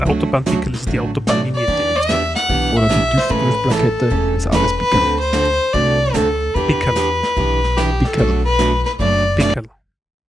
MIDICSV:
0, 0, Header, 1, 5, 480
1, 0, Start_track
1, 0, Tempo, 406229
1, 65, Time_signature, 4, 2, 24, 8
1, 11271, End_track
2, 0, Start_track
2, 0, Title_t, "Fiddle"
2, 0, Program_c, 0, 110
2, 1517, Note_on_c, 0, 74, 91
2, 1659, Note_off_c, 0, 74, 0
2, 1830, Note_on_c, 0, 74, 101
2, 2313, Note_on_c, 0, 76, 107
2, 2331, Note_off_c, 0, 74, 0
2, 2776, Note_off_c, 0, 76, 0
2, 2783, Note_on_c, 0, 78, 96
2, 3267, Note_on_c, 0, 76, 96
2, 3285, Note_off_c, 0, 78, 0
2, 3757, Note_on_c, 0, 72, 93
2, 3775, Note_off_c, 0, 76, 0
2, 3908, Note_on_c, 0, 71, 94
2, 3926, Note_off_c, 0, 72, 0
2, 4393, Note_on_c, 0, 69, 90
2, 4411, Note_off_c, 0, 71, 0
2, 5189, Note_off_c, 0, 69, 0
2, 5349, Note_on_c, 0, 71, 90
2, 5645, Note_off_c, 0, 71, 0
2, 5670, Note_on_c, 0, 71, 104
2, 6114, Note_off_c, 0, 71, 0
2, 6143, Note_on_c, 0, 72, 104
2, 6775, Note_on_c, 0, 74, 93
2, 6792, Note_off_c, 0, 72, 0
2, 7260, Note_on_c, 0, 69, 93
2, 7278, Note_off_c, 0, 74, 0
2, 7733, Note_on_c, 0, 71, 95
2, 7751, Note_off_c, 0, 69, 0
2, 9181, Note_on_c, 0, 67, 88
2, 9198, Note_off_c, 0, 71, 0
2, 9509, Note_on_c, 0, 69, 90
2, 9527, Note_off_c, 0, 67, 0
2, 9981, Note_off_c, 0, 69, 0
2, 9988, Note_on_c, 0, 71, 97
2, 10434, Note_off_c, 0, 71, 0
2, 10464, Note_on_c, 0, 71, 83
2, 10536, Note_off_c, 0, 71, 0
2, 10622, Note_on_c, 0, 74, 91
2, 11070, Note_off_c, 0, 74, 0
2, 11108, Note_on_c, 0, 74, 96
2, 11271, Note_off_c, 0, 74, 0
2, 11271, End_track
3, 0, Start_track
3, 0, Title_t, "Steel-string acoustic guitar"
3, 0, Program_c, 1, 25
3, 67, Note_on_c, 1, 50, 57
3, 74, Note_on_c, 1, 54, 56
3, 76, Note_on_c, 1, 57, 59
3, 76, Note_on_c, 1, 66, 62
3, 78, Note_on_c, 1, 62, 56
3, 335, Note_off_c, 1, 50, 0
3, 339, Note_off_c, 1, 54, 0
3, 340, Note_off_c, 1, 57, 0
3, 340, Note_off_c, 1, 66, 0
3, 341, Note_off_c, 1, 62, 0
3, 543, Note_on_c, 1, 50, 72
3, 549, Note_on_c, 1, 54, 77
3, 550, Note_on_c, 1, 66, 74
3, 552, Note_on_c, 1, 57, 69
3, 553, Note_on_c, 1, 62, 78
3, 687, Note_off_c, 1, 50, 0
3, 690, Note_off_c, 1, 54, 0
3, 690, Note_off_c, 1, 66, 0
3, 691, Note_off_c, 1, 57, 0
3, 692, Note_off_c, 1, 62, 0
3, 1029, Note_on_c, 1, 50, 56
3, 1030, Note_on_c, 1, 54, 51
3, 1032, Note_on_c, 1, 57, 55
3, 1040, Note_on_c, 1, 62, 63
3, 1040, Note_on_c, 1, 66, 55
3, 1297, Note_off_c, 1, 50, 0
3, 1297, Note_off_c, 1, 54, 0
3, 1298, Note_off_c, 1, 57, 0
3, 1302, Note_off_c, 1, 62, 0
3, 1302, Note_off_c, 1, 66, 0
3, 1506, Note_on_c, 1, 50, 76
3, 1510, Note_on_c, 1, 54, 71
3, 1515, Note_on_c, 1, 57, 79
3, 1515, Note_on_c, 1, 62, 82
3, 1516, Note_on_c, 1, 66, 82
3, 1648, Note_off_c, 1, 50, 0
3, 1650, Note_off_c, 1, 54, 0
3, 1652, Note_off_c, 1, 57, 0
3, 1653, Note_off_c, 1, 62, 0
3, 1653, Note_off_c, 1, 66, 0
3, 1977, Note_on_c, 1, 52, 59
3, 1985, Note_on_c, 1, 59, 57
3, 1993, Note_on_c, 1, 62, 59
3, 1994, Note_on_c, 1, 67, 64
3, 2250, Note_off_c, 1, 52, 0
3, 2254, Note_off_c, 1, 59, 0
3, 2258, Note_off_c, 1, 62, 0
3, 2259, Note_off_c, 1, 67, 0
3, 2469, Note_on_c, 1, 52, 65
3, 2476, Note_on_c, 1, 59, 69
3, 2476, Note_on_c, 1, 62, 75
3, 2484, Note_on_c, 1, 67, 83
3, 2609, Note_off_c, 1, 52, 0
3, 2613, Note_off_c, 1, 59, 0
3, 2613, Note_off_c, 1, 62, 0
3, 2617, Note_off_c, 1, 67, 0
3, 2945, Note_on_c, 1, 52, 56
3, 2947, Note_on_c, 1, 59, 54
3, 2953, Note_on_c, 1, 62, 62
3, 2955, Note_on_c, 1, 67, 56
3, 3214, Note_off_c, 1, 52, 0
3, 3215, Note_off_c, 1, 59, 0
3, 3218, Note_off_c, 1, 62, 0
3, 3219, Note_off_c, 1, 67, 0
3, 3414, Note_on_c, 1, 52, 71
3, 3421, Note_on_c, 1, 59, 80
3, 3426, Note_on_c, 1, 62, 78
3, 3428, Note_on_c, 1, 67, 83
3, 3562, Note_off_c, 1, 52, 0
3, 3565, Note_off_c, 1, 59, 0
3, 3568, Note_off_c, 1, 62, 0
3, 3569, Note_off_c, 1, 67, 0
3, 3888, Note_on_c, 1, 49, 55
3, 3897, Note_on_c, 1, 61, 63
3, 3899, Note_on_c, 1, 52, 61
3, 3899, Note_on_c, 1, 57, 57
3, 3902, Note_on_c, 1, 69, 62
3, 4165, Note_off_c, 1, 49, 0
3, 4170, Note_off_c, 1, 61, 0
3, 4171, Note_off_c, 1, 52, 0
3, 4171, Note_off_c, 1, 57, 0
3, 4172, Note_off_c, 1, 69, 0
3, 4368, Note_on_c, 1, 49, 69
3, 4375, Note_on_c, 1, 52, 77
3, 4383, Note_on_c, 1, 57, 75
3, 4384, Note_on_c, 1, 61, 75
3, 4387, Note_on_c, 1, 69, 79
3, 4519, Note_off_c, 1, 49, 0
3, 4522, Note_off_c, 1, 52, 0
3, 4526, Note_off_c, 1, 57, 0
3, 4526, Note_off_c, 1, 61, 0
3, 4528, Note_off_c, 1, 69, 0
3, 4846, Note_on_c, 1, 49, 55
3, 4851, Note_on_c, 1, 52, 58
3, 4855, Note_on_c, 1, 61, 59
3, 4857, Note_on_c, 1, 57, 59
3, 4861, Note_on_c, 1, 69, 61
3, 5124, Note_off_c, 1, 49, 0
3, 5126, Note_off_c, 1, 52, 0
3, 5128, Note_off_c, 1, 61, 0
3, 5129, Note_off_c, 1, 57, 0
3, 5132, Note_off_c, 1, 69, 0
3, 5344, Note_on_c, 1, 49, 74
3, 5345, Note_on_c, 1, 57, 77
3, 5346, Note_on_c, 1, 52, 76
3, 5351, Note_on_c, 1, 61, 79
3, 5351, Note_on_c, 1, 69, 79
3, 5486, Note_off_c, 1, 49, 0
3, 5487, Note_off_c, 1, 52, 0
3, 5487, Note_off_c, 1, 57, 0
3, 5490, Note_off_c, 1, 61, 0
3, 5490, Note_off_c, 1, 69, 0
3, 5817, Note_on_c, 1, 50, 57
3, 5822, Note_on_c, 1, 57, 55
3, 5825, Note_on_c, 1, 60, 62
3, 5829, Note_on_c, 1, 66, 61
3, 5831, Note_on_c, 1, 69, 62
3, 6089, Note_off_c, 1, 50, 0
3, 6092, Note_off_c, 1, 57, 0
3, 6094, Note_off_c, 1, 60, 0
3, 6096, Note_off_c, 1, 66, 0
3, 6096, Note_off_c, 1, 69, 0
3, 6295, Note_on_c, 1, 50, 74
3, 6297, Note_on_c, 1, 57, 73
3, 6303, Note_on_c, 1, 60, 69
3, 6304, Note_on_c, 1, 66, 74
3, 6310, Note_on_c, 1, 69, 71
3, 6442, Note_off_c, 1, 50, 0
3, 6443, Note_off_c, 1, 57, 0
3, 6446, Note_off_c, 1, 60, 0
3, 6446, Note_off_c, 1, 66, 0
3, 6449, Note_off_c, 1, 69, 0
3, 6778, Note_on_c, 1, 50, 57
3, 6783, Note_on_c, 1, 57, 57
3, 6787, Note_on_c, 1, 60, 60
3, 6788, Note_on_c, 1, 69, 61
3, 6789, Note_on_c, 1, 66, 55
3, 7050, Note_off_c, 1, 50, 0
3, 7052, Note_off_c, 1, 57, 0
3, 7055, Note_off_c, 1, 60, 0
3, 7055, Note_off_c, 1, 66, 0
3, 7055, Note_off_c, 1, 69, 0
3, 7255, Note_on_c, 1, 50, 76
3, 7256, Note_on_c, 1, 57, 71
3, 7258, Note_on_c, 1, 60, 75
3, 7263, Note_on_c, 1, 66, 75
3, 7268, Note_on_c, 1, 69, 84
3, 7402, Note_off_c, 1, 50, 0
3, 7402, Note_off_c, 1, 57, 0
3, 7403, Note_off_c, 1, 60, 0
3, 7406, Note_off_c, 1, 66, 0
3, 7409, Note_off_c, 1, 69, 0
3, 7752, Note_on_c, 1, 52, 60
3, 7757, Note_on_c, 1, 59, 51
3, 7757, Note_on_c, 1, 62, 64
3, 7761, Note_on_c, 1, 67, 63
3, 8017, Note_off_c, 1, 52, 0
3, 8020, Note_off_c, 1, 59, 0
3, 8020, Note_off_c, 1, 62, 0
3, 8022, Note_off_c, 1, 67, 0
3, 8218, Note_on_c, 1, 52, 71
3, 8223, Note_on_c, 1, 59, 76
3, 8228, Note_on_c, 1, 62, 74
3, 8230, Note_on_c, 1, 67, 75
3, 8363, Note_off_c, 1, 52, 0
3, 8366, Note_off_c, 1, 59, 0
3, 8368, Note_off_c, 1, 62, 0
3, 8369, Note_off_c, 1, 67, 0
3, 8703, Note_on_c, 1, 52, 53
3, 8711, Note_on_c, 1, 59, 55
3, 8712, Note_on_c, 1, 62, 58
3, 8715, Note_on_c, 1, 67, 59
3, 8973, Note_off_c, 1, 52, 0
3, 8977, Note_off_c, 1, 59, 0
3, 8977, Note_off_c, 1, 62, 0
3, 8979, Note_off_c, 1, 67, 0
3, 9188, Note_on_c, 1, 52, 72
3, 9188, Note_on_c, 1, 59, 79
3, 9192, Note_on_c, 1, 62, 79
3, 9194, Note_on_c, 1, 67, 74
3, 9329, Note_off_c, 1, 52, 0
3, 9329, Note_off_c, 1, 59, 0
3, 9330, Note_off_c, 1, 62, 0
3, 9332, Note_off_c, 1, 67, 0
3, 9668, Note_on_c, 1, 47, 55
3, 9669, Note_on_c, 1, 54, 60
3, 9674, Note_on_c, 1, 57, 64
3, 9677, Note_on_c, 1, 66, 67
3, 9680, Note_on_c, 1, 62, 61
3, 9936, Note_off_c, 1, 47, 0
3, 9936, Note_off_c, 1, 54, 0
3, 9939, Note_off_c, 1, 57, 0
3, 9940, Note_off_c, 1, 66, 0
3, 9942, Note_off_c, 1, 62, 0
3, 10147, Note_on_c, 1, 47, 69
3, 10147, Note_on_c, 1, 54, 73
3, 10153, Note_on_c, 1, 62, 77
3, 10155, Note_on_c, 1, 57, 69
3, 10155, Note_on_c, 1, 66, 83
3, 10288, Note_off_c, 1, 47, 0
3, 10289, Note_off_c, 1, 54, 0
3, 10292, Note_off_c, 1, 62, 0
3, 10293, Note_off_c, 1, 57, 0
3, 10293, Note_off_c, 1, 66, 0
3, 10633, Note_on_c, 1, 47, 53
3, 10637, Note_on_c, 1, 54, 57
3, 10642, Note_on_c, 1, 57, 60
3, 10643, Note_on_c, 1, 62, 59
3, 10648, Note_on_c, 1, 66, 62
3, 10898, Note_off_c, 1, 47, 0
3, 10901, Note_off_c, 1, 54, 0
3, 10903, Note_off_c, 1, 57, 0
3, 10904, Note_off_c, 1, 62, 0
3, 10906, Note_off_c, 1, 66, 0
3, 11108, Note_on_c, 1, 47, 66
3, 11110, Note_on_c, 1, 54, 71
3, 11114, Note_on_c, 1, 66, 83
3, 11115, Note_on_c, 1, 57, 75
3, 11117, Note_on_c, 1, 62, 79
3, 11250, Note_off_c, 1, 47, 0
3, 11250, Note_off_c, 1, 54, 0
3, 11252, Note_off_c, 1, 66, 0
3, 11253, Note_off_c, 1, 57, 0
3, 11254, Note_off_c, 1, 62, 0
3, 11271, End_track
4, 0, Start_track
4, 0, Title_t, "Upright bass"
4, 0, Program_c, 2, 32
4, 60, Note_on_c, 2, 38, 86
4, 830, Note_off_c, 2, 38, 0
4, 1023, Note_on_c, 2, 33, 86
4, 1792, Note_off_c, 2, 33, 0
4, 1982, Note_on_c, 2, 40, 88
4, 2751, Note_off_c, 2, 40, 0
4, 2944, Note_on_c, 2, 35, 81
4, 3712, Note_off_c, 2, 35, 0
4, 3903, Note_on_c, 2, 33, 84
4, 4671, Note_off_c, 2, 33, 0
4, 4861, Note_on_c, 2, 28, 86
4, 5630, Note_off_c, 2, 28, 0
4, 5818, Note_on_c, 2, 38, 89
4, 6588, Note_off_c, 2, 38, 0
4, 6782, Note_on_c, 2, 36, 83
4, 7191, Note_off_c, 2, 36, 0
4, 7256, Note_on_c, 2, 38, 84
4, 7667, Note_off_c, 2, 38, 0
4, 7741, Note_on_c, 2, 40, 87
4, 8510, Note_off_c, 2, 40, 0
4, 8705, Note_on_c, 2, 35, 82
4, 9473, Note_off_c, 2, 35, 0
4, 9662, Note_on_c, 2, 35, 83
4, 10432, Note_off_c, 2, 35, 0
4, 10623, Note_on_c, 2, 30, 83
4, 11271, Note_off_c, 2, 30, 0
4, 11271, End_track
5, 0, Start_track
5, 0, Title_t, "Drums"
5, 63, Note_on_c, 9, 25, 45
5, 64, Note_on_c, 9, 36, 34
5, 182, Note_off_c, 9, 36, 0
5, 547, Note_on_c, 9, 38, 66
5, 547, Note_on_c, 9, 44, 57
5, 665, Note_off_c, 9, 38, 0
5, 665, Note_off_c, 9, 44, 0
5, 870, Note_on_c, 9, 38, 39
5, 988, Note_off_c, 9, 38, 0
5, 1023, Note_off_c, 9, 25, 0
5, 1023, Note_on_c, 9, 25, 50
5, 1025, Note_on_c, 9, 36, 36
5, 1143, Note_off_c, 9, 36, 0
5, 1501, Note_on_c, 9, 38, 72
5, 1501, Note_on_c, 9, 44, 59
5, 1619, Note_off_c, 9, 38, 0
5, 1619, Note_off_c, 9, 44, 0
5, 1985, Note_off_c, 9, 25, 0
5, 1985, Note_on_c, 9, 25, 47
5, 1986, Note_on_c, 9, 36, 36
5, 2104, Note_off_c, 9, 36, 0
5, 2468, Note_on_c, 9, 38, 63
5, 2468, Note_on_c, 9, 44, 57
5, 2586, Note_off_c, 9, 38, 0
5, 2586, Note_off_c, 9, 44, 0
5, 2789, Note_on_c, 9, 38, 38
5, 2907, Note_off_c, 9, 38, 0
5, 2946, Note_off_c, 9, 25, 0
5, 2946, Note_on_c, 9, 25, 50
5, 2947, Note_on_c, 9, 36, 31
5, 3065, Note_off_c, 9, 36, 0
5, 3433, Note_on_c, 9, 38, 64
5, 3433, Note_on_c, 9, 44, 62
5, 3551, Note_off_c, 9, 38, 0
5, 3551, Note_off_c, 9, 44, 0
5, 3753, Note_on_c, 9, 38, 38
5, 3871, Note_off_c, 9, 38, 0
5, 3907, Note_on_c, 9, 36, 36
5, 3917, Note_off_c, 9, 25, 0
5, 3917, Note_on_c, 9, 25, 46
5, 4025, Note_off_c, 9, 36, 0
5, 4386, Note_on_c, 9, 38, 62
5, 4386, Note_on_c, 9, 44, 62
5, 4504, Note_off_c, 9, 38, 0
5, 4504, Note_off_c, 9, 44, 0
5, 4862, Note_on_c, 9, 36, 34
5, 4863, Note_off_c, 9, 25, 0
5, 4863, Note_on_c, 9, 25, 51
5, 4980, Note_off_c, 9, 36, 0
5, 5344, Note_on_c, 9, 38, 71
5, 5344, Note_on_c, 9, 44, 64
5, 5462, Note_off_c, 9, 38, 0
5, 5462, Note_off_c, 9, 44, 0
5, 5821, Note_off_c, 9, 25, 0
5, 5821, Note_on_c, 9, 25, 44
5, 5823, Note_on_c, 9, 36, 34
5, 5941, Note_off_c, 9, 36, 0
5, 6296, Note_on_c, 9, 38, 65
5, 6296, Note_on_c, 9, 44, 54
5, 6414, Note_off_c, 9, 38, 0
5, 6414, Note_off_c, 9, 44, 0
5, 6779, Note_off_c, 9, 25, 0
5, 6779, Note_on_c, 9, 25, 43
5, 6782, Note_on_c, 9, 36, 35
5, 6900, Note_off_c, 9, 36, 0
5, 7263, Note_on_c, 9, 38, 66
5, 7263, Note_on_c, 9, 44, 68
5, 7381, Note_off_c, 9, 38, 0
5, 7381, Note_off_c, 9, 44, 0
5, 7742, Note_off_c, 9, 25, 0
5, 7742, Note_on_c, 9, 25, 49
5, 7743, Note_on_c, 9, 36, 32
5, 7862, Note_off_c, 9, 36, 0
5, 8223, Note_on_c, 9, 38, 68
5, 8223, Note_on_c, 9, 44, 56
5, 8341, Note_off_c, 9, 38, 0
5, 8341, Note_off_c, 9, 44, 0
5, 8546, Note_on_c, 9, 38, 38
5, 8664, Note_off_c, 9, 38, 0
5, 8705, Note_off_c, 9, 25, 0
5, 8705, Note_on_c, 9, 25, 50
5, 8706, Note_on_c, 9, 36, 34
5, 8824, Note_off_c, 9, 36, 0
5, 9028, Note_on_c, 9, 38, 36
5, 9146, Note_off_c, 9, 38, 0
5, 9188, Note_on_c, 9, 38, 69
5, 9188, Note_on_c, 9, 44, 55
5, 9306, Note_off_c, 9, 38, 0
5, 9306, Note_off_c, 9, 44, 0
5, 9510, Note_on_c, 9, 38, 40
5, 9628, Note_off_c, 9, 38, 0
5, 9667, Note_on_c, 9, 36, 35
5, 9670, Note_off_c, 9, 25, 0
5, 9670, Note_on_c, 9, 25, 47
5, 9785, Note_off_c, 9, 36, 0
5, 10148, Note_on_c, 9, 38, 68
5, 10148, Note_on_c, 9, 44, 50
5, 10267, Note_off_c, 9, 38, 0
5, 10267, Note_off_c, 9, 44, 0
5, 10470, Note_on_c, 9, 38, 36
5, 10588, Note_off_c, 9, 38, 0
5, 10626, Note_on_c, 9, 36, 35
5, 10627, Note_off_c, 9, 25, 0
5, 10627, Note_on_c, 9, 25, 51
5, 10744, Note_off_c, 9, 36, 0
5, 11103, Note_on_c, 9, 38, 70
5, 11103, Note_on_c, 9, 44, 63
5, 11221, Note_off_c, 9, 38, 0
5, 11221, Note_off_c, 9, 44, 0
5, 11271, Note_off_c, 9, 25, 0
5, 11271, End_track
0, 0, End_of_file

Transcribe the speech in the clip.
Autobahnpickel, das ist die Autobahnvignette in Österreich. oder die TÜV-Prüfplakette ist auch das Pickel. Pickel, Pickel. Pickel.